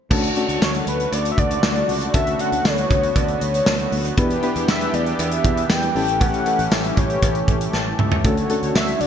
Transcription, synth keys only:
0.10 A3 C#4 D4 F#4 A4
0.36 A3 C#4 D4 F#4 A4
2.14 A3 C#4 D4 F#4 A4
2.39 A3 C#4 D4 F#4 A4
4.17 B3 D4 E4 G4 B4
4.42 B3 D4 E4 G4 B4
5.95 A3 C#4 E4 G4 A4
6.46 A3 C#4 E4 G4 A4
7.74 A5
7.99 E5
8.24 A3 C#4 D4 F#4 A4
8.49 A3 C#4 D4 F#4 A4

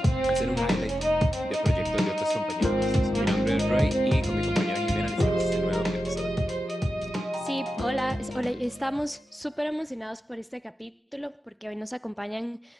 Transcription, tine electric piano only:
2.61 G#3 D#4 F4 A#4
2.65 C5
5.18 F3 F4 G4 G#4
5.22 D#5
7.14 G#5 C6
7.34 G5 A#5
7.46 F5 G#5
7.67 F5
7.77 G#3 D#4 F4 A#4
7.81 C5

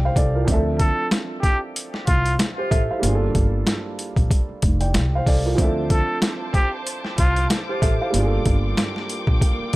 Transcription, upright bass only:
Already playing: C2
0.16 C2
0.48 D2
2.08 C2
2.71 A1
3.03 G1
3.35 G1
4.17 A#1
4.49 muted upright bass stroke
4.63 F1
4.95 C2
5.27 C2
5.58 D2
7.18 C2
7.82 A1
8.14 G1
8.46 G1
9.27 A#1
9.60 muted upright bass stroke

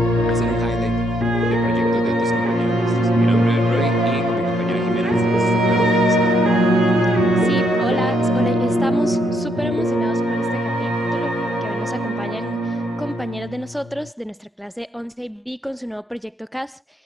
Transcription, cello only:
0.14 D#4
0.50 F4
1.21 G#4
1.53 A#4
2.49 F4
3.15 F4
4.43 F4
5.11 A#4
6.45 G#4
7.16 F#4
7.92 F4
9.55 A#4

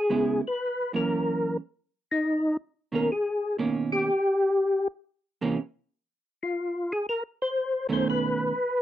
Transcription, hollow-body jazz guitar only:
0.10 C#3 G#3 B3 E4
0.93 F#2 E3 A#3 C#4
2.92 B2 D#3 A#3 C#4
3.58 B2 D#3 A#3 C#4
5.41 C3 E3 A#3 C#4
7.89 B2 D#3 A3 C#4

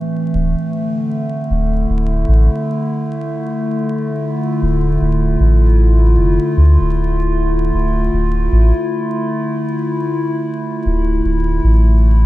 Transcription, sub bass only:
0.34 D1
1.50 D1
1.89 D1
2.28 A1
4.62 D1
5.01 D1
5.40 A1
6.18 F1
6.57 D2
6.80 D1
7.74 D1
8.13 D1
8.52 A1
10.86 D1
11.24 D1
11.64 A1

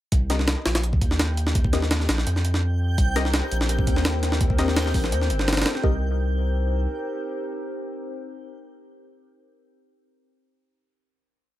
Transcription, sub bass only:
0.12 C2
0.66 A#1
1.01 D#2
2.09 A#1
2.27 F2
2.98 C2
3.52 A#1
3.87 D#2
4.94 A#1
5.12 D#2
5.30 G1
5.84 C2

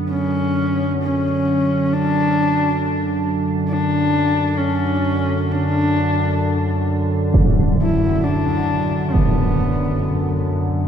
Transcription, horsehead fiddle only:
0.09 C#4
1.02 C#4
1.93 D4
3.68 D4
4.58 C#4
5.52 D4
7.82 E4
8.24 D4
9.13 B3

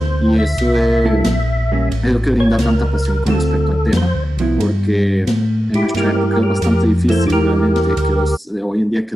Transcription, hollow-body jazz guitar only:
1.05 A#3 E4 A4
1.72 G3 A#3 C#4
3.27 D3 A3 C4 F4
4.40 F3 B3 E4
5.96 A#3 E4
7.08 A#3 E4

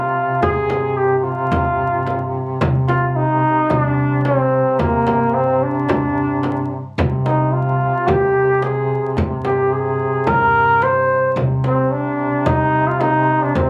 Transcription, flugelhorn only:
Already playing: F4
0.42 G#4
0.97 G4
1.18 G4
1.24 F4
2.89 F4
3.09 F4
3.16 D#4
3.71 D#4
3.83 D4
4.24 C#4
4.38 C4
4.80 A#3
5.35 C4
5.63 D4
7.26 D#4
7.53 F4
8.07 G4
8.63 G#4
9.45 G4
9.73 G#4
10.27 A#4
10.83 C5
11.66 C4
11.92 D4
12.47 D#4
12.88 F4
13.01 D#4
13.43 D4
13.56 C4

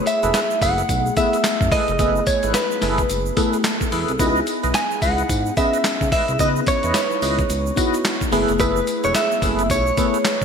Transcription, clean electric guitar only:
0.07 E5
0.62 F#5
1.17 E5
1.72 D#5
2.27 C#5
2.55 B4
4.75 G#5
5.02 F#5
5.57 E5
6.12 E5
6.40 D#5
6.68 C#5
8.60 B4
9.05 C#5
9.15 E5
9.71 C#5

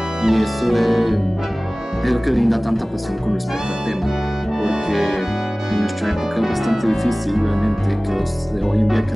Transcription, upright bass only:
Already playing: E2
0.25 C#2
0.67 A1
1.09 G1
1.50 F#1
1.77 muted upright bass stroke
1.93 A#1
2.34 C#2
2.75 A#1
3.17 B1
3.60 C#2
4.01 C#2
4.43 D2
4.85 E2
5.12 muted upright bass stroke
5.27 G#2
5.70 F#2
6.11 E2
6.53 C#2
6.94 A1
7.36 F#1
7.78 G1
8.19 E1
8.61 G#1
9.02 F#1

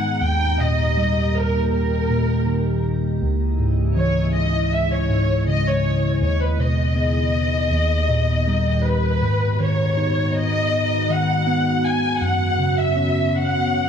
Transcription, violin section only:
Already playing: F#5
0.22 G5
0.60 D#5
1.36 A#4
1.73 A#4
3.97 C#5
4.36 D#5
4.73 E5
4.92 C#5
5.49 D#5
5.67 C#5
6.24 C#5
6.42 B4
6.61 D#5
8.86 B4
9.60 C#5
10.35 D#5
11.11 F#5
11.86 G#5
12.23 F#5
12.80 E5
13.35 F#5

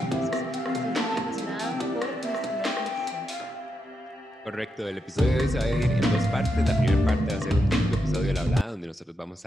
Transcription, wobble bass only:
Already playing: G1
0.75 G1
1.17 C2
1.60 C2
1.81 C2
2.44 G1
3.07 G1
5.19 G1
5.82 D1
6.45 D2
7.51 D1
7.93 G1
8.36 G1
8.57 G1

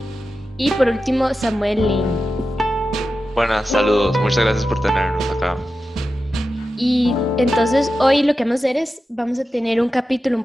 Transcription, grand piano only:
Already playing: G3 C4 C#4 E4 G4 A#4
1.78 G3 C4 E4 F4
1.83 A4
3.69 C4 D4 E4 G4
7.05 F3 C4
7.10 D4 E4
7.16 A4

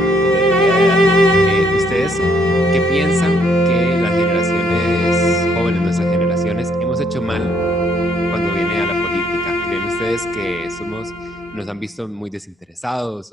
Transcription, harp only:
Already playing: C2 F3 A3
0.22 C3
0.49 F3
0.76 A3
1.02 C2
1.31 G2
1.59 E3
1.89 A#3
2.20 F2
2.50 C3
2.80 F3
3.11 A3
3.42 C4
3.73 F4
4.04 C4
4.37 A3
4.69 F2
5.01 C3
5.33 F3
5.65 A3
5.97 C4
6.30 F4
6.63 C4
6.96 A3
7.27 F1
7.34 C2
7.41 F3
7.48 A3
7.55 C4
7.62 F4

